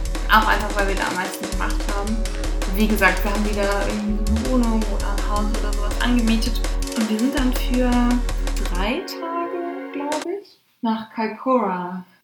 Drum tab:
RD |x-x---x-x---x---x---xxxxx---x---|x---x---x---x---x---x---x---x---|x---x---x---x---x---x-------x---|x---x---x---x---x---x---x---x---|
SD |--o-----o-o---o-o-o-oooo--o---o-|------o-o-----------o---o-----o-|--o---o-o-o---o---o-o---------o-|o-------o-------o-------o-------|
BD |------------o-------------------|o---------o-----o-o-------------|o-----------o---o-----o---------|--------------------------------|

RD |x-x---x-x---x---x---xxxxx---x---|x---x---x---x---x---x---x-x---x-|--------------------------------|
SD |o-------o-------o-------o-------|o---o---o---o---o---o---o---o---|----------------------------o---|
BD |--------------------------------|--------------------------------|--------------------------------|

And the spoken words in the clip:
Auch einfach, weil wir da am meisten gemacht haben. Wie gesagt, wir haben wieder irgendwie so eine Wohnung oder ein Haus oder sowas angemietet. Und wir sind dann für drei Tage, glaube ich, nach Kaikoura